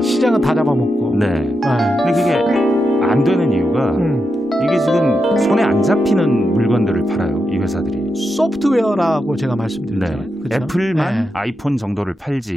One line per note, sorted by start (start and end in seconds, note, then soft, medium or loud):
0.00 2.45 A#3 medium
0.00 2.46 C4 medium
0.00 2.47 D4 medium
0.00 2.48 F4 medium
0.00 2.50 G#4 medium
1.63 1.78 G#5 medium
1.79 1.98 F5 medium
1.99 2.33 D5 medium
2.35 2.69 A#4 medium
2.46 5.34 A#3 medium
2.46 5.35 C4 medium
2.51 5.36 D4 medium
2.51 5.37 E4 medium
2.56 5.39 G4 medium
4.52 4.67 E5 medium
4.68 4.87 D5 medium
4.88 5.22 C5 medium
5.24 5.58 A#4 medium
5.31 9.71 G#3 medium
5.36 9.73 C4 medium
5.41 9.76 D#4 medium
5.45 9.78 F4 medium
5.50 9.80 G4 loud